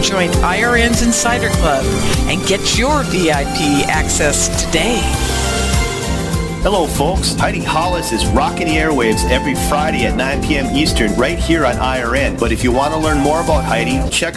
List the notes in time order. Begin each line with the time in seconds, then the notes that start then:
Already playing: G1 G2 F3 A3 C4 G4 C5
0.22 snare
0.48 E5, kick, snare
0.75 D2 D3 F3 A3 C4, kick, cross-stick, snare
1.02 D5, snare
1.27 G1 F3 A3 C4, cross-stick, snare
1.55 kick, snare
1.81 A1 A2 G3 C4 D4, kick, snare
2.08 G3 C4 D4, cross-stick, snare
2.35 snare
2.62 kick, snare
2.88 E2 E3 G3 C4 D4 C5, kick, cross-stick, snare
3.15 snare
3.41 C2 G3 C4 D4, snare
3.45 G5
3.68 kick, snare
3.95 F1 F3 A3 E4 G4 F5, kick, cross-stick, snare
4.21 E5, snare
4.48 snare
4.74 A3 E4 G4 D5 G5, kick, snare
4.93 G5
5.01 C2 C3, kick, cross-stick, snare
5.10 A5
5.27 A3 G4 F5, snare
5.54 C2, cross-stick, snare
5.81 kick, snare
6.07 F1 F2 E3 A3 C4, kick, snare
6.34 cross-stick, snare
6.60 snare
6.87 E3 A3 C4, kick, snare
7.13 A1 F2, kick, cross-stick, snare
7.41 snare
7.67 F#1 D#3 A3 C4 A5, snare
7.93 C5, kick, snare
8.20 G1 G2 F3 A3 C4 G5, kick, cross-stick, snare
8.47 F5, snare
8.74 snare
9.00 F3 A3 C4 A5, kick, snare
9.26 D2 D3, kick, cross-stick, snare
9.53 F3 A3 C4 G5, snare
9.79 D2, cross-stick, snare
10.06 kick, snare
10.32 F1 F3 A3 E4 G4, kick, snare
10.59 F5, cross-stick, snare
10.85 A3 E4 G4 E5, snare
11.12 kick, snare
11.39 C2 C3 E5, kick, cross-stick, snare
11.66 A3 E4 G4, snare
11.92 C2, snare
12.19 G3 C4 D4, kick, snare
12.45 A1 A2, kick, cross-stick, snare
12.72 A5, snare
12.98 G5, snare
13.25 G3 C4 D4, kick, snare
13.51 E2 E3 A4 G5, kick, cross-stick, snare
13.69 C5
13.78 G3 C4 D4, snare
13.88 D5
14.04 E2, cross-stick, snare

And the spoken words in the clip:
join IRN's Insider Club and get your VIP access today. Hello, folks. Heidi Hollis is rocking the airwaves every Friday at 9 p.m. Eastern right here on IRN. But if you want to learn more about Heidi, check